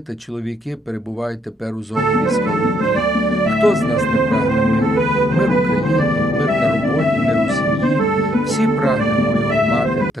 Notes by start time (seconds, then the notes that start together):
1.95 D2 A4
2.14 F#3 A3 D4
2.25 B4 C5
2.30 F#3 A3 D4
2.45 A1 A4
2.63 F#3 A3 D4
2.80 F#3 A3 D4 C5
2.95 D2 D5
3.14 F#3 A3 D4
3.30 F#3 A3 D4 D5
3.46 A2 E5
3.64 E3 A3 C4
3.80 E3 A3 C4 D5
3.96 E2 C5
4.13 E3 A3 C4
4.30 E3 A3 C4 B4
4.47 A2 C5
4.64 E3 A3 C4
4.81 E3 A3 C4 A4
4.97 E2 B4
5.15 E3 G3 B3
5.31 E3 G3 B3 C5
5.47 B1 B4
5.66 E3 G3 B3
5.82 E3 G3 B3 C5
5.98 E2 D5
6.16 E3 G3 B3
6.32 E3 G3 B3 D5
6.48 C2 E5
6.65 D3 E3 C4
6.82 D3 E3 C4 D5
6.98 G1 E5
7.17 D3 E3 C4
7.33 D3 E3 C4 E5
7.49 C2 D5
7.66 D3 E3 C4
7.82 D3 E3 C4 C5
7.99 D2 G2 A4
8.17 D3 G3 A3
8.33 D3 G3 A3 B4
8.49 D2 A4
8.68 D3 G3 A3
8.83 D3 G3 A3 C5
8.99 G2 D5
9.17 D3 G3 A3
9.33 D3 G3 A3 D5
9.50 G2 E5
9.67 E3 G3 B3
9.84 E3 G3 B3 C5
10.00 G2 B4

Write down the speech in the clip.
та чоловіки перебувають тепер у зоні військових дій? Хто з нас не прагне миру? Мир Україні, мир на роботі, мир у сім'ї. Всі прагнемо його мати, та